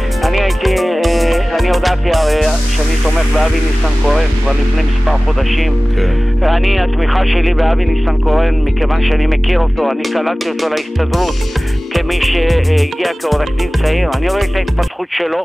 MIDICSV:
0, 0, Header, 1, 8, 480
1, 0, Start_track
1, 0, Key_signature, -1, "major"
1, 0, Tempo, 545455
1, 202, Time_signature, 4, 2, 24, 8
1, 13092, End_track
2, 0, Start_track
2, 0, Title_t, "Clean electric guitar"
2, 0, Program_c, 0, 27
2, 332, Note_on_c, 0, 72, 78
2, 413, Note_off_c, 0, 72, 0
2, 441, Note_on_c, 0, 72, 78
2, 539, Note_off_c, 0, 72, 0
2, 921, Note_on_c, 0, 74, 84
2, 1019, Note_off_c, 0, 74, 0
2, 1161, Note_on_c, 0, 72, 88
2, 1259, Note_off_c, 0, 72, 0
2, 1402, Note_on_c, 0, 70, 77
2, 1500, Note_off_c, 0, 70, 0
2, 1534, Note_on_c, 0, 70, 83
2, 1614, Note_off_c, 0, 70, 0
2, 1879, Note_on_c, 0, 74, 74
2, 1978, Note_off_c, 0, 74, 0
2, 9933, Note_on_c, 0, 72, 72
2, 10013, Note_off_c, 0, 72, 0
2, 10042, Note_on_c, 0, 69, 78
2, 10140, Note_off_c, 0, 69, 0
2, 10521, Note_on_c, 0, 74, 70
2, 10619, Note_off_c, 0, 74, 0
2, 10760, Note_on_c, 0, 72, 81
2, 10938, Note_off_c, 0, 72, 0
2, 11373, Note_on_c, 0, 70, 78
2, 11483, Note_off_c, 0, 70, 0
2, 11483, Note_on_c, 0, 69, 70
2, 11580, Note_off_c, 0, 69, 0
2, 11854, Note_on_c, 0, 72, 74
2, 11934, Note_off_c, 0, 72, 0
2, 11964, Note_on_c, 0, 69, 76
2, 12061, Note_off_c, 0, 69, 0
2, 12442, Note_on_c, 0, 72, 82
2, 12539, Note_off_c, 0, 72, 0
2, 12682, Note_on_c, 0, 74, 88
2, 12779, Note_off_c, 0, 74, 0
2, 12923, Note_on_c, 0, 69, 76
2, 13020, Note_off_c, 0, 69, 0
2, 13053, Note_on_c, 0, 72, 83
2, 13092, Note_off_c, 0, 72, 0
2, 13092, End_track
3, 0, Start_track
3, 0, Title_t, "Synth pluck"
3, 0, Program_c, 1, 84
3, 0, Note_on_c, 1, 72, 86
3, 187, Note_off_c, 1, 72, 0
3, 205, Note_on_c, 1, 72, 88
3, 549, Note_off_c, 1, 72, 0
3, 578, Note_on_c, 1, 72, 80
3, 685, Note_on_c, 1, 74, 94
3, 687, Note_off_c, 1, 72, 0
3, 1169, Note_on_c, 1, 77, 85
3, 1178, Note_off_c, 1, 74, 0
3, 1850, Note_off_c, 1, 77, 0
3, 13092, End_track
4, 0, Start_track
4, 0, Title_t, "Marimba"
4, 0, Program_c, 2, 12
4, 0, Note_on_c, 2, 57, 77
4, 0, Note_on_c, 2, 60, 72
4, 0, Note_on_c, 2, 65, 71
4, 0, Note_on_c, 2, 69, 88
4, 145, Note_off_c, 2, 57, 0
4, 146, Note_off_c, 2, 60, 0
4, 147, Note_off_c, 2, 65, 0
4, 148, Note_off_c, 2, 69, 0
4, 571, Note_on_c, 2, 57, 81
4, 573, Note_on_c, 2, 60, 72
4, 575, Note_on_c, 2, 65, 71
4, 576, Note_on_c, 2, 69, 89
4, 746, Note_off_c, 2, 57, 0
4, 747, Note_off_c, 2, 60, 0
4, 748, Note_off_c, 2, 65, 0
4, 749, Note_off_c, 2, 69, 0
4, 922, Note_on_c, 2, 58, 82
4, 923, Note_on_c, 2, 62, 69
4, 926, Note_on_c, 2, 65, 72
4, 928, Note_on_c, 2, 70, 87
4, 1108, Note_off_c, 2, 58, 0
4, 1108, Note_off_c, 2, 62, 0
4, 1110, Note_off_c, 2, 65, 0
4, 1111, Note_off_c, 2, 70, 0
4, 1402, Note_on_c, 2, 58, 76
4, 1404, Note_on_c, 2, 62, 73
4, 1405, Note_on_c, 2, 65, 71
4, 1407, Note_on_c, 2, 70, 87
4, 1588, Note_off_c, 2, 58, 0
4, 1589, Note_off_c, 2, 62, 0
4, 1589, Note_off_c, 2, 65, 0
4, 1590, Note_off_c, 2, 70, 0
4, 2120, Note_on_c, 2, 58, 84
4, 2122, Note_on_c, 2, 62, 78
4, 2123, Note_on_c, 2, 67, 78
4, 2126, Note_on_c, 2, 70, 94
4, 2461, Note_off_c, 2, 58, 0
4, 2462, Note_off_c, 2, 62, 0
4, 2463, Note_off_c, 2, 67, 0
4, 2464, Note_off_c, 2, 70, 0
4, 2491, Note_on_c, 2, 58, 71
4, 2492, Note_on_c, 2, 62, 66
4, 2493, Note_on_c, 2, 67, 68
4, 2496, Note_on_c, 2, 70, 80
4, 2814, Note_off_c, 2, 58, 0
4, 2815, Note_off_c, 2, 62, 0
4, 2815, Note_off_c, 2, 67, 0
4, 2817, Note_off_c, 2, 70, 0
4, 2841, Note_on_c, 2, 58, 70
4, 2842, Note_on_c, 2, 62, 64
4, 2845, Note_on_c, 2, 67, 68
4, 2846, Note_on_c, 2, 70, 78
4, 3064, Note_off_c, 2, 58, 0
4, 3064, Note_off_c, 2, 62, 0
4, 3066, Note_off_c, 2, 67, 0
4, 3066, Note_off_c, 2, 70, 0
4, 3078, Note_on_c, 2, 58, 88
4, 3080, Note_on_c, 2, 62, 82
4, 3081, Note_on_c, 2, 64, 79
4, 3084, Note_on_c, 2, 67, 98
4, 3420, Note_off_c, 2, 58, 0
4, 3421, Note_off_c, 2, 62, 0
4, 3422, Note_off_c, 2, 64, 0
4, 3423, Note_off_c, 2, 67, 0
4, 3450, Note_on_c, 2, 58, 73
4, 3452, Note_on_c, 2, 62, 64
4, 3454, Note_on_c, 2, 64, 65
4, 3456, Note_on_c, 2, 67, 76
4, 3774, Note_off_c, 2, 58, 0
4, 3775, Note_off_c, 2, 62, 0
4, 3776, Note_off_c, 2, 64, 0
4, 3777, Note_off_c, 2, 67, 0
4, 3796, Note_on_c, 2, 57, 69
4, 3798, Note_on_c, 2, 60, 65
4, 3799, Note_on_c, 2, 65, 64
4, 3801, Note_on_c, 2, 69, 76
4, 4021, Note_off_c, 2, 57, 0
4, 4022, Note_off_c, 2, 60, 0
4, 4023, Note_off_c, 2, 65, 0
4, 4024, Note_off_c, 2, 69, 0
4, 4036, Note_on_c, 2, 57, 86
4, 4037, Note_on_c, 2, 60, 81
4, 4041, Note_on_c, 2, 65, 81
4, 4041, Note_on_c, 2, 69, 97
4, 4707, Note_off_c, 2, 57, 0
4, 4708, Note_off_c, 2, 60, 0
4, 4709, Note_off_c, 2, 65, 0
4, 4709, Note_off_c, 2, 69, 0
4, 4758, Note_on_c, 2, 58, 72
4, 4760, Note_on_c, 2, 62, 64
4, 4762, Note_on_c, 2, 65, 65
4, 4764, Note_on_c, 2, 70, 80
4, 4982, Note_off_c, 2, 58, 0
4, 4983, Note_off_c, 2, 62, 0
4, 4984, Note_off_c, 2, 65, 0
4, 4985, Note_off_c, 2, 70, 0
4, 4998, Note_on_c, 2, 58, 86
4, 5000, Note_on_c, 2, 62, 84
4, 5002, Note_on_c, 2, 65, 86
4, 5003, Note_on_c, 2, 70, 94
4, 5186, Note_off_c, 2, 58, 0
4, 5187, Note_off_c, 2, 62, 0
4, 5188, Note_off_c, 2, 65, 0
4, 5188, Note_off_c, 2, 70, 0
4, 5373, Note_on_c, 2, 58, 74
4, 5373, Note_on_c, 2, 62, 70
4, 5376, Note_on_c, 2, 65, 64
4, 5377, Note_on_c, 2, 70, 80
4, 5547, Note_off_c, 2, 58, 0
4, 5547, Note_off_c, 2, 62, 0
4, 5549, Note_off_c, 2, 65, 0
4, 5549, Note_off_c, 2, 70, 0
4, 5719, Note_on_c, 2, 58, 68
4, 5720, Note_on_c, 2, 62, 66
4, 5722, Note_on_c, 2, 65, 68
4, 5724, Note_on_c, 2, 70, 79
4, 5906, Note_off_c, 2, 58, 0
4, 5907, Note_off_c, 2, 62, 0
4, 5908, Note_off_c, 2, 65, 0
4, 5909, Note_off_c, 2, 70, 0
4, 5960, Note_on_c, 2, 58, 92
4, 5962, Note_on_c, 2, 62, 79
4, 5963, Note_on_c, 2, 67, 82
4, 5964, Note_on_c, 2, 70, 95
4, 6301, Note_off_c, 2, 58, 0
4, 6302, Note_off_c, 2, 62, 0
4, 6303, Note_off_c, 2, 67, 0
4, 6303, Note_off_c, 2, 70, 0
4, 6333, Note_on_c, 2, 58, 76
4, 6334, Note_on_c, 2, 62, 68
4, 6335, Note_on_c, 2, 67, 66
4, 6337, Note_on_c, 2, 70, 81
4, 6655, Note_off_c, 2, 58, 0
4, 6656, Note_off_c, 2, 62, 0
4, 6656, Note_off_c, 2, 67, 0
4, 6657, Note_off_c, 2, 70, 0
4, 6681, Note_on_c, 2, 58, 74
4, 6683, Note_on_c, 2, 62, 66
4, 6684, Note_on_c, 2, 67, 65
4, 6687, Note_on_c, 2, 70, 77
4, 6904, Note_off_c, 2, 58, 0
4, 6905, Note_off_c, 2, 62, 0
4, 6906, Note_off_c, 2, 67, 0
4, 6907, Note_off_c, 2, 70, 0
4, 6919, Note_on_c, 2, 58, 90
4, 6921, Note_on_c, 2, 62, 82
4, 6922, Note_on_c, 2, 64, 81
4, 6926, Note_on_c, 2, 67, 99
4, 7261, Note_off_c, 2, 58, 0
4, 7262, Note_off_c, 2, 62, 0
4, 7262, Note_off_c, 2, 64, 0
4, 7264, Note_off_c, 2, 67, 0
4, 7291, Note_on_c, 2, 58, 74
4, 7292, Note_on_c, 2, 62, 69
4, 7294, Note_on_c, 2, 64, 68
4, 7296, Note_on_c, 2, 67, 82
4, 7614, Note_off_c, 2, 58, 0
4, 7615, Note_off_c, 2, 62, 0
4, 7616, Note_off_c, 2, 64, 0
4, 7617, Note_off_c, 2, 67, 0
4, 7639, Note_on_c, 2, 57, 72
4, 7641, Note_on_c, 2, 60, 67
4, 7644, Note_on_c, 2, 65, 67
4, 7644, Note_on_c, 2, 69, 79
4, 7863, Note_off_c, 2, 57, 0
4, 7864, Note_off_c, 2, 60, 0
4, 7865, Note_off_c, 2, 65, 0
4, 7865, Note_off_c, 2, 69, 0
4, 7879, Note_on_c, 2, 57, 85
4, 7881, Note_on_c, 2, 60, 81
4, 7882, Note_on_c, 2, 65, 83
4, 7885, Note_on_c, 2, 69, 101
4, 8548, Note_off_c, 2, 57, 0
4, 8549, Note_off_c, 2, 60, 0
4, 8550, Note_off_c, 2, 65, 0
4, 8551, Note_off_c, 2, 69, 0
4, 8598, Note_on_c, 2, 58, 74
4, 8599, Note_on_c, 2, 62, 67
4, 8601, Note_on_c, 2, 65, 66
4, 8603, Note_on_c, 2, 70, 82
4, 8823, Note_off_c, 2, 58, 0
4, 8823, Note_off_c, 2, 62, 0
4, 8824, Note_off_c, 2, 65, 0
4, 8825, Note_off_c, 2, 70, 0
4, 8841, Note_on_c, 2, 58, 86
4, 8842, Note_on_c, 2, 62, 86
4, 8843, Note_on_c, 2, 65, 82
4, 8846, Note_on_c, 2, 70, 102
4, 9027, Note_off_c, 2, 58, 0
4, 9027, Note_off_c, 2, 62, 0
4, 9028, Note_off_c, 2, 65, 0
4, 9029, Note_off_c, 2, 70, 0
4, 9212, Note_on_c, 2, 58, 74
4, 9215, Note_on_c, 2, 62, 66
4, 9216, Note_on_c, 2, 65, 70
4, 9217, Note_on_c, 2, 70, 82
4, 9387, Note_off_c, 2, 58, 0
4, 9388, Note_off_c, 2, 62, 0
4, 9388, Note_off_c, 2, 65, 0
4, 9389, Note_off_c, 2, 70, 0
4, 9559, Note_on_c, 2, 58, 70
4, 9561, Note_on_c, 2, 62, 68
4, 9563, Note_on_c, 2, 65, 66
4, 9565, Note_on_c, 2, 70, 82
4, 9746, Note_off_c, 2, 58, 0
4, 9747, Note_off_c, 2, 62, 0
4, 9748, Note_off_c, 2, 65, 0
4, 9749, Note_off_c, 2, 70, 0
4, 9798, Note_on_c, 2, 60, 91
4, 9799, Note_on_c, 2, 64, 87
4, 9801, Note_on_c, 2, 67, 80
4, 9803, Note_on_c, 2, 69, 97
4, 10140, Note_off_c, 2, 60, 0
4, 10141, Note_off_c, 2, 64, 0
4, 10141, Note_off_c, 2, 67, 0
4, 10142, Note_off_c, 2, 69, 0
4, 10171, Note_on_c, 2, 60, 76
4, 10173, Note_on_c, 2, 64, 71
4, 10176, Note_on_c, 2, 69, 80
4, 10346, Note_off_c, 2, 60, 0
4, 10347, Note_off_c, 2, 64, 0
4, 10349, Note_off_c, 2, 69, 0
4, 10519, Note_on_c, 2, 60, 72
4, 10520, Note_on_c, 2, 64, 69
4, 10525, Note_on_c, 2, 69, 84
4, 10706, Note_off_c, 2, 60, 0
4, 10707, Note_off_c, 2, 64, 0
4, 10709, Note_off_c, 2, 69, 0
4, 10758, Note_on_c, 2, 60, 97
4, 10760, Note_on_c, 2, 62, 87
4, 10762, Note_on_c, 2, 65, 86
4, 10764, Note_on_c, 2, 69, 103
4, 10982, Note_off_c, 2, 60, 0
4, 10983, Note_off_c, 2, 62, 0
4, 10984, Note_off_c, 2, 65, 0
4, 10985, Note_off_c, 2, 69, 0
4, 10999, Note_on_c, 2, 60, 77
4, 11001, Note_on_c, 2, 62, 70
4, 11003, Note_on_c, 2, 65, 71
4, 11004, Note_on_c, 2, 69, 85
4, 11186, Note_off_c, 2, 60, 0
4, 11187, Note_off_c, 2, 62, 0
4, 11188, Note_off_c, 2, 65, 0
4, 11189, Note_off_c, 2, 69, 0
4, 11719, Note_on_c, 2, 60, 90
4, 11720, Note_on_c, 2, 64, 86
4, 11723, Note_on_c, 2, 67, 85
4, 11725, Note_on_c, 2, 69, 99
4, 12061, Note_off_c, 2, 60, 0
4, 12061, Note_off_c, 2, 64, 0
4, 12062, Note_off_c, 2, 67, 0
4, 12063, Note_off_c, 2, 69, 0
4, 12091, Note_on_c, 2, 60, 75
4, 12093, Note_on_c, 2, 64, 73
4, 12094, Note_on_c, 2, 67, 69
4, 12096, Note_on_c, 2, 69, 87
4, 12266, Note_off_c, 2, 60, 0
4, 12267, Note_off_c, 2, 64, 0
4, 12268, Note_off_c, 2, 67, 0
4, 12269, Note_off_c, 2, 69, 0
4, 12438, Note_on_c, 2, 60, 74
4, 12440, Note_on_c, 2, 64, 72
4, 12443, Note_on_c, 2, 67, 67
4, 12445, Note_on_c, 2, 69, 82
4, 12626, Note_off_c, 2, 60, 0
4, 12627, Note_off_c, 2, 64, 0
4, 12628, Note_off_c, 2, 67, 0
4, 12629, Note_off_c, 2, 69, 0
4, 12680, Note_on_c, 2, 60, 91
4, 12682, Note_on_c, 2, 64, 83
4, 12683, Note_on_c, 2, 65, 88
4, 12686, Note_on_c, 2, 69, 100
4, 12903, Note_off_c, 2, 60, 0
4, 12904, Note_off_c, 2, 64, 0
4, 12905, Note_off_c, 2, 65, 0
4, 12906, Note_off_c, 2, 69, 0
4, 12919, Note_on_c, 2, 60, 76
4, 12921, Note_on_c, 2, 64, 71
4, 12922, Note_on_c, 2, 65, 68
4, 12925, Note_on_c, 2, 69, 84
4, 13092, Note_off_c, 2, 60, 0
4, 13092, Note_off_c, 2, 64, 0
4, 13092, Note_off_c, 2, 65, 0
4, 13092, Note_off_c, 2, 69, 0
4, 13092, End_track
5, 0, Start_track
5, 0, Title_t, "Horn section"
5, 0, Program_c, 3, 61
5, 0, Note_on_c, 3, 53, 84
5, 0, Note_on_c, 3, 57, 82
5, 0, Note_on_c, 3, 60, 86
5, 0, Note_on_c, 3, 69, 89
5, 667, Note_off_c, 3, 53, 0
5, 667, Note_off_c, 3, 57, 0
5, 667, Note_off_c, 3, 60, 0
5, 667, Note_off_c, 3, 69, 0
5, 920, Note_on_c, 3, 53, 85
5, 920, Note_on_c, 3, 58, 87
5, 920, Note_on_c, 3, 62, 85
5, 920, Note_on_c, 3, 70, 94
5, 1861, Note_off_c, 3, 58, 0
5, 1861, Note_off_c, 3, 62, 0
5, 1861, Note_off_c, 3, 70, 0
5, 1862, Note_off_c, 3, 53, 0
5, 13092, End_track
6, 0, Start_track
6, 0, Title_t, "Sub bass"
6, 0, Program_c, 4, 38
6, 0, Note_on_c, 4, 29, 93
6, 145, Note_off_c, 4, 29, 0
6, 201, Note_on_c, 4, 29, 115
6, 487, Note_off_c, 4, 29, 0
6, 573, Note_on_c, 4, 31, 97
6, 656, Note_off_c, 4, 31, 0
6, 922, Note_on_c, 4, 29, 113
6, 1291, Note_off_c, 4, 29, 0
6, 1402, Note_on_c, 4, 29, 90
6, 1586, Note_off_c, 4, 29, 0
6, 1640, Note_on_c, 4, 31, 92
6, 1825, Note_off_c, 4, 31, 0
6, 1879, Note_on_c, 4, 29, 97
6, 2064, Note_off_c, 4, 29, 0
6, 2119, Note_on_c, 4, 29, 83
6, 3045, Note_off_c, 4, 29, 0
6, 3077, Note_on_c, 4, 29, 80
6, 3764, Note_off_c, 4, 29, 0
6, 3799, Note_on_c, 4, 29, 82
6, 4725, Note_off_c, 4, 29, 0
6, 4761, Note_on_c, 4, 29, 88
6, 5926, Note_off_c, 4, 29, 0
6, 5960, Note_on_c, 4, 29, 82
6, 6886, Note_off_c, 4, 29, 0
6, 6922, Note_on_c, 4, 29, 81
6, 7606, Note_off_c, 4, 29, 0
6, 7642, Note_on_c, 4, 29, 83
6, 8567, Note_off_c, 4, 29, 0
6, 9801, Note_on_c, 4, 29, 107
6, 10087, Note_off_c, 4, 29, 0
6, 10173, Note_on_c, 4, 31, 90
6, 10358, Note_off_c, 4, 31, 0
6, 10522, Note_on_c, 4, 29, 104
6, 10706, Note_off_c, 4, 29, 0
6, 10761, Note_on_c, 4, 29, 102
6, 11000, Note_on_c, 4, 41, 92
6, 11014, Note_off_c, 4, 29, 0
6, 11286, Note_off_c, 4, 41, 0
6, 11722, Note_on_c, 4, 29, 100
6, 12008, Note_off_c, 4, 29, 0
6, 12095, Note_on_c, 4, 33, 86
6, 12362, Note_off_c, 4, 33, 0
6, 12682, Note_on_c, 4, 29, 104
6, 12866, Note_off_c, 4, 29, 0
6, 12921, Note_on_c, 4, 33, 98
6, 13092, Note_off_c, 4, 33, 0
6, 13092, End_track
7, 0, Start_track
7, 0, Title_t, "Downlifter"
7, 0, Program_c, 5, 103
7, 2121, Note_on_c, 5, 60, 77
7, 5961, Note_off_c, 5, 60, 0
7, 13092, End_track
8, 0, Start_track
8, 0, Title_t, "Drums"
8, 103, Note_on_c, 9, 82, 79
8, 191, Note_off_c, 9, 82, 0
8, 204, Note_on_c, 9, 82, 72
8, 292, Note_off_c, 9, 82, 0
8, 442, Note_on_c, 9, 82, 56
8, 530, Note_off_c, 9, 82, 0
8, 573, Note_on_c, 9, 37, 121
8, 586, Note_on_c, 9, 82, 79
8, 661, Note_off_c, 9, 37, 0
8, 674, Note_off_c, 9, 82, 0
8, 675, Note_on_c, 9, 82, 71
8, 763, Note_off_c, 9, 82, 0
8, 917, Note_on_c, 9, 46, 81
8, 917, Note_on_c, 9, 82, 55
8, 1005, Note_off_c, 9, 46, 0
8, 1005, Note_off_c, 9, 82, 0
8, 1058, Note_on_c, 9, 82, 79
8, 1146, Note_off_c, 9, 82, 0
8, 1172, Note_on_c, 9, 82, 88
8, 1260, Note_off_c, 9, 82, 0
8, 1399, Note_on_c, 9, 37, 87
8, 1402, Note_on_c, 9, 82, 46
8, 1487, Note_off_c, 9, 37, 0
8, 1490, Note_off_c, 9, 82, 0
8, 1528, Note_on_c, 9, 82, 65
8, 1532, Note_on_c, 9, 37, 85
8, 1616, Note_off_c, 9, 82, 0
8, 1620, Note_off_c, 9, 37, 0
8, 1641, Note_on_c, 9, 37, 91
8, 1641, Note_on_c, 9, 39, 91
8, 1644, Note_on_c, 9, 82, 81
8, 1729, Note_off_c, 9, 37, 0
8, 1729, Note_off_c, 9, 39, 0
8, 1732, Note_off_c, 9, 82, 0
8, 1885, Note_on_c, 9, 46, 82
8, 1885, Note_on_c, 9, 82, 60
8, 1973, Note_off_c, 9, 46, 0
8, 1973, Note_off_c, 9, 82, 0
8, 2020, Note_on_c, 9, 82, 82
8, 2108, Note_off_c, 9, 82, 0
8, 8840, Note_on_c, 9, 38, 58
8, 8928, Note_off_c, 9, 38, 0
8, 9161, Note_on_c, 9, 38, 74
8, 9249, Note_off_c, 9, 38, 0
8, 9321, Note_on_c, 9, 38, 73
8, 9409, Note_off_c, 9, 38, 0
8, 9480, Note_on_c, 9, 38, 94
8, 9568, Note_off_c, 9, 38, 0
8, 9640, Note_on_c, 9, 43, 94
8, 9728, Note_off_c, 9, 43, 0
8, 9799, Note_on_c, 9, 82, 66
8, 9800, Note_on_c, 9, 49, 88
8, 9801, Note_on_c, 9, 36, 115
8, 9887, Note_off_c, 9, 82, 0
8, 9888, Note_off_c, 9, 49, 0
8, 9889, Note_off_c, 9, 36, 0
8, 10040, Note_on_c, 9, 82, 54
8, 10128, Note_off_c, 9, 82, 0
8, 10169, Note_on_c, 9, 37, 114
8, 10174, Note_on_c, 9, 36, 89
8, 10182, Note_on_c, 9, 82, 75
8, 10257, Note_off_c, 9, 37, 0
8, 10262, Note_off_c, 9, 36, 0
8, 10270, Note_off_c, 9, 82, 0
8, 10272, Note_on_c, 9, 82, 66
8, 10360, Note_off_c, 9, 82, 0
8, 10515, Note_on_c, 9, 82, 55
8, 10521, Note_on_c, 9, 36, 94
8, 10524, Note_on_c, 9, 37, 86
8, 10603, Note_off_c, 9, 82, 0
8, 10609, Note_off_c, 9, 36, 0
8, 10612, Note_off_c, 9, 37, 0
8, 10660, Note_on_c, 9, 82, 74
8, 10748, Note_off_c, 9, 82, 0
8, 10770, Note_on_c, 9, 82, 86
8, 10858, Note_off_c, 9, 82, 0
8, 10999, Note_on_c, 9, 82, 44
8, 11000, Note_on_c, 9, 36, 90
8, 11087, Note_off_c, 9, 82, 0
8, 11088, Note_off_c, 9, 36, 0
8, 11128, Note_on_c, 9, 82, 61
8, 11216, Note_off_c, 9, 82, 0
8, 11245, Note_on_c, 9, 82, 77
8, 11333, Note_off_c, 9, 82, 0
8, 11483, Note_on_c, 9, 37, 100
8, 11485, Note_on_c, 9, 82, 54
8, 11571, Note_off_c, 9, 37, 0
8, 11573, Note_off_c, 9, 82, 0
8, 11623, Note_on_c, 9, 82, 77
8, 11711, Note_off_c, 9, 82, 0
8, 11722, Note_on_c, 9, 36, 120
8, 11722, Note_on_c, 9, 82, 69
8, 11810, Note_off_c, 9, 36, 0
8, 11810, Note_off_c, 9, 82, 0
8, 11962, Note_on_c, 9, 82, 53
8, 12050, Note_off_c, 9, 82, 0
8, 12091, Note_on_c, 9, 37, 110
8, 12095, Note_on_c, 9, 36, 88
8, 12104, Note_on_c, 9, 82, 73
8, 12179, Note_off_c, 9, 37, 0
8, 12183, Note_off_c, 9, 36, 0
8, 12192, Note_off_c, 9, 82, 0
8, 12194, Note_on_c, 9, 82, 69
8, 12282, Note_off_c, 9, 82, 0
8, 12435, Note_on_c, 9, 82, 54
8, 12442, Note_on_c, 9, 36, 92
8, 12444, Note_on_c, 9, 37, 80
8, 12523, Note_off_c, 9, 82, 0
8, 12530, Note_off_c, 9, 36, 0
8, 12532, Note_off_c, 9, 37, 0
8, 12578, Note_on_c, 9, 82, 72
8, 12666, Note_off_c, 9, 82, 0
8, 12690, Note_on_c, 9, 82, 84
8, 12778, Note_off_c, 9, 82, 0
8, 12918, Note_on_c, 9, 37, 85
8, 12921, Note_on_c, 9, 36, 91
8, 12921, Note_on_c, 9, 82, 41
8, 13006, Note_off_c, 9, 37, 0
8, 13009, Note_off_c, 9, 36, 0
8, 13009, Note_off_c, 9, 82, 0
8, 13048, Note_on_c, 9, 82, 61
8, 13053, Note_on_c, 9, 37, 81
8, 13092, Note_off_c, 9, 37, 0
8, 13092, Note_off_c, 9, 82, 0
8, 13092, End_track
0, 0, End_of_file